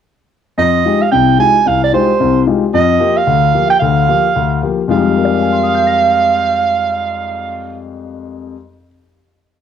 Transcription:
0.58 grand piano F2 F3, soprano saxophone D#5
0.85 grand piano G#3 D#4 F4 G4
1.02 soprano saxophone F5
1.12 grand piano C2 C3, soprano saxophone G5
1.38 grand piano G#3 D#4 F4 G4, soprano saxophone G#5
1.66 grand piano C2, soprano saxophone F5
1.84 soprano saxophone D5
1.93 grand piano G#3 D#4 F4 G4, soprano saxophone C5
2.20 grand piano C2 C3
2.46 grand piano G#3 D#4 F4 G4
2.74 grand piano F2 F3, soprano saxophone D#5
3.00 grand piano F3 A#3 F4 G4
3.17 soprano saxophone F5
3.27 grand piano D2 D3
3.54 grand piano F3 A#3 F4 G4
3.70 soprano saxophone G5
3.79 grand piano D2 D3, soprano saxophone F5
4.08 grand piano F3 A#3 F4 G4
4.36 grand piano D2
4.62 grand piano F3 A#3 F4 G4
4.88 grand piano F2 F3 G3 G#3 D#4, soprano saxophone F5
5.17 grand piano A#4
5.25 grand piano D5
5.33 grand piano F5
5.42 grand piano G#5
5.52 grand piano C6
5.63 grand piano D#6
5.74 grand piano G6
5.87 grand piano A#6

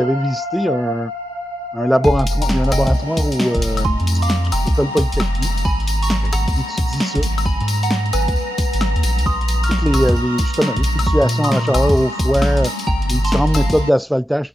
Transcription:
Already playing: string machine F5, synth bell A5
2.04 sub bass F1, synth bell F5 G#5, string machine A#5, kick, tambourine
2.19 closed hi-hat
2.27 open hi-hat, tambourine
2.42 synth bell G5 A#5, closed hi-hat, tambourine
2.49 snare, tambourine
2.64 closed hi-hat
2.72 sub bass F1, synth bell D#5 G5, cross-stick, open hi-hat, tambourine, high woodblock
2.87 sub bass C2, kick, closed hi-hat, tambourine
2.94 tambourine
3.17 kick, open hi-hat, tambourine
3.32 closed hi-hat, tambourine
3.40 snare, tambourine
3.55 sub bass F1, kick, closed hi-hat
3.62 open hi-hat, tambourine
3.77 closed hi-hat, tambourine, high woodblock
3.85 synth bell G#5 C6, kick, tambourine
4.00 sub bass F2, closed hi-hat
4.07 open hi-hat, tambourine
4.22 synth bell F5 D6, closed hi-hat, tambourine
4.29 snare, tambourine
4.45 closed hi-hat
4.52 sub bass F1, synth bell G5 A#5, open hi-hat, tambourine, high woodblock
4.66 sub bass C2, kick, open hi-hat, tambourine
4.75 tambourine
4.97 kick, open hi-hat, tambourine
5.12 sub bass F1, closed hi-hat, tambourine
5.20 snare, tambourine, high woodblock
5.35 closed hi-hat
5.42 cross-stick, open hi-hat, tambourine
5.57 closed hi-hat, tambourine
5.65 sub bass G#1, synth bell G#5 B5, kick, tambourine
5.80 closed hi-hat
5.87 open hi-hat, tambourine
6.03 synth bell A#5 C#6, closed hi-hat, tambourine
6.10 snare, tambourine
6.25 closed hi-hat
6.32 sub bass G#1, synth bell F#5 A#5, cross-stick, open hi-hat, tambourine, high woodblock
6.48 sub bass D#2, kick, closed hi-hat, tambourine
6.56 tambourine
6.77 kick, open hi-hat, tambourine
6.93 closed hi-hat, tambourine
7.00 snare, tambourine
7.15 sub bass G#1, kick, closed hi-hat
7.23 open hi-hat, tambourine
7.38 closed hi-hat, tambourine, high woodblock
7.45 synth bell G#5 B5, kick, tambourine
7.61 sub bass G#2, closed hi-hat
7.68 open hi-hat, tambourine
7.83 synth bell F#5 A#5, closed hi-hat, tambourine
7.91 snare, tambourine
8.06 closed hi-hat
8.13 sub bass G#1, synth bell B4 G#5, open hi-hat, tambourine, high woodblock
8.28 sub bass D#2, kick, open hi-hat, tambourine
8.36 tambourine
8.58 kick, open hi-hat, tambourine
8.73 sub bass G#1, closed hi-hat, tambourine
8.81 snare, high woodblock
8.96 sub bass D#2, closed hi-hat
9.03 sub bass A#1, cross-stick, open hi-hat, tambourine
9.18 sub bass C#2, closed hi-hat, tambourine
9.26 sub bass A#1, synth bell C6 D#6, kick, tambourine
9.41 closed hi-hat
9.48 open hi-hat, tambourine
9.63 synth bell C#6 F6, closed hi-hat, tambourine
9.71 snare, tambourine
9.86 closed hi-hat
9.94 sub bass A#1, synth bell A#5 C#6, cross-stick, open hi-hat, tambourine, high woodblock
10.09 sub bass F2, kick, closed hi-hat, tambourine
10.16 tambourine
10.38 kick, open hi-hat, tambourine
10.53 closed hi-hat, tambourine
10.61 snare, tambourine
10.76 sub bass A#1, kick, closed hi-hat
10.83 open hi-hat, tambourine
10.99 closed hi-hat, tambourine, high woodblock
11.06 synth bell A#5 C#6, kick, tambourine
11.21 sub bass A#2, closed hi-hat
11.29 open hi-hat, tambourine
11.44 synth bell C6 D#6, closed hi-hat, tambourine
11.51 snare, tambourine
11.67 closed hi-hat
11.74 sub bass A#1, synth bell G#5 C6, open hi-hat, tambourine, high woodblock
11.89 sub bass F2, kick, open hi-hat, tambourine
11.97 tambourine
12.19 kick, open hi-hat, tambourine
12.34 sub bass A#1, closed hi-hat, tambourine
12.42 snare, tambourine, high woodblock
12.57 closed hi-hat
12.64 cross-stick, open hi-hat, tambourine
12.79 closed hi-hat, tambourine
12.87 sub bass G1, synth bell G5 A#5, kick, tambourine
13.02 closed hi-hat
13.10 open hi-hat, tambourine
13.24 synth bell A5 C6, closed hi-hat, tambourine
13.32 snare, tambourine
13.47 closed hi-hat
13.54 sub bass G1, synth bell F5 A5, open hi-hat, tambourine, high woodblock
13.69 sub bass D2, kick, closed hi-hat, tambourine
13.77 tambourine

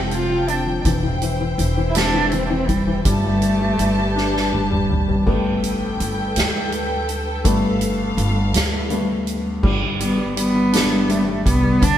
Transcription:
Already playing: upright bass F1, felt piano C3 F3 C4, string section F3 A4 G5
0.11 felt piano C4, cello F4, closed hi-hat
0.29 felt piano F3
0.47 felt piano C4, cello D4, closed hi-hat
0.67 felt piano F3
0.85 upright bass E1, felt piano E3, string section E4 C5, kick, closed hi-hat
1.03 felt piano E3
1.22 felt piano E3, closed hi-hat
1.40 felt piano E3
1.58 upright bass E1, felt piano E3, closed hi-hat
1.77 felt piano E3
1.89 cello E4
1.95 felt piano C4, cello D4, snare, closed hi-hat
2.14 felt piano E3
2.31 felt piano E3, cello C4, closed hi-hat
2.46 felt piano E3, cello D4
2.50 cello C4
2.69 felt piano E3, cello G3, kick, closed hi-hat
2.87 felt piano E3
3.05 upright bass G1, felt piano G3, cello A3, string section G4 B4 A5, kick, closed hi-hat
3.24 felt piano G3
3.42 felt piano G3, closed hi-hat
3.61 felt piano G3
3.79 upright bass G1, felt piano G3, closed hi-hat
3.98 felt piano G3
4.15 felt piano D4, snare
4.34 felt piano G3, snare
4.53 felt piano G3, high tom
4.70 felt piano G3, mid tom
4.89 felt piano G3, mid tom
5.08 felt piano G3, floor tom
5.26 upright bass G1, felt piano G3 A3 B3, string section A4 B4 G5, kick, crash
5.64 closed hi-hat
6.00 upright bass G1, closed hi-hat
6.36 upright bass D2, snare, closed hi-hat
6.72 closed hi-hat
7.09 closed hi-hat
7.44 upright bass G1, felt piano G3 A3 B3, string section F5, kick, closed hi-hat
7.81 closed hi-hat
8.17 upright bass G1, closed hi-hat
8.53 upright bass D2, snare, closed hi-hat
8.90 felt piano G3 A3 B3, closed hi-hat
9.27 closed hi-hat
9.63 upright bass G1, felt piano G3, kick, crash
9.82 felt piano G3
10.00 felt piano G3, cello B3, closed hi-hat
10.17 felt piano G3
10.36 felt piano G3, cello B3, closed hi-hat
10.55 felt piano G3
10.73 felt piano D4, snare, closed hi-hat
10.91 felt piano G3
11.09 felt piano G3, cello A3, closed hi-hat
11.18 cello B3
11.24 felt piano G3, cello A3
11.45 upright bass C2, felt piano G3, cello B3, kick, closed hi-hat
11.63 felt piano G3
11.81 upright bass D2, felt piano D3, cello D4, kick, closed hi-hat

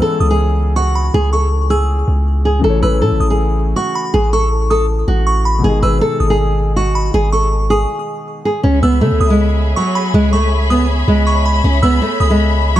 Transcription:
Already playing: grand piano E3 G#3 B3 C#4 G#4, synth bell E6
0.02 nylon-string guitar A4
0.20 808-style bass C#2, synth bell D#6
0.31 nylon-string guitar G#4
0.76 nylon-string guitar F#4, synth bell C#6
0.95 synth bell B5
1.14 808-style bass C#2, nylon-string guitar G#4
1.33 nylon-string guitar A4, synth bell C#6
1.70 nylon-string guitar G#4, synth bell E6
2.08 808-style bass C#2
2.45 nylon-string guitar G#4
2.59 grand piano C#3 E3
2.64 808-style bass A1, grand piano A3 E4, nylon-string guitar A4
2.69 grand piano C#5
2.82 808-style bass A1, nylon-string guitar B4, synth bell E6
3.02 808-style bass A2, nylon-string guitar A4
3.12 808-style bass A1
3.20 808-style bass A1, synth bell D#6
3.30 nylon-string guitar G#4
3.76 nylon-string guitar F#4, synth bell C#6
3.95 synth bell B5
4.14 808-style bass A1, nylon-string guitar G#4
4.33 nylon-string guitar A4, synth bell C#6
4.70 nylon-string guitar A4, synth bell D#6
5.08 808-style bass A1, nylon-string guitar F#4
5.27 synth bell C#6
5.45 synth bell B5
5.59 grand piano B2 D#3
5.64 808-style bass G#1, grand piano G#3 D#4, nylon-string guitar G#4
5.69 grand piano G#4
5.82 808-style bass G#1, nylon-string guitar B4, synth bell E6
6.01 nylon-string guitar A4
6.20 808-style bass G#1, synth bell D#6
6.30 nylon-string guitar G#4
6.76 nylon-string guitar F#4, synth bell C#6
6.95 synth bell B5
7.14 808-style bass G#1, nylon-string guitar G#4
7.32 nylon-string guitar A4, synth bell C#6
7.70 nylon-string guitar G#4, synth bell D#6
8.45 nylon-string guitar G#4
8.63 808-style bass C#2, nylon-string guitar C#4, string section G#4 C#5 E5 B5
8.83 808-style bass C#2, nylon-string guitar B3, synth bell E6
9.01 808-style bass C#3, nylon-string guitar A3
9.11 808-style bass C#2
9.20 808-style bass C#2, synth bell D#6
9.30 nylon-string guitar G#3
9.76 nylon-string guitar F#3, synth bell C#6
9.95 synth bell B5
10.14 808-style bass C#2, nylon-string guitar G#3
10.33 nylon-string guitar A3, synth bell C#6
10.70 nylon-string guitar B3, synth bell D#6
11.08 808-style bass C#2, nylon-string guitar G#3
11.27 synth bell C#6
11.46 synth bell B5
11.64 808-style bass C#2, nylon-string guitar C#4
11.83 808-style bass C#2, nylon-string guitar B3, synth bell E6
12.02 nylon-string guitar A3
12.20 808-style bass C#2, synth bell D#6
12.30 nylon-string guitar G#3
12.76 nylon-string guitar F#3, synth bell C#6

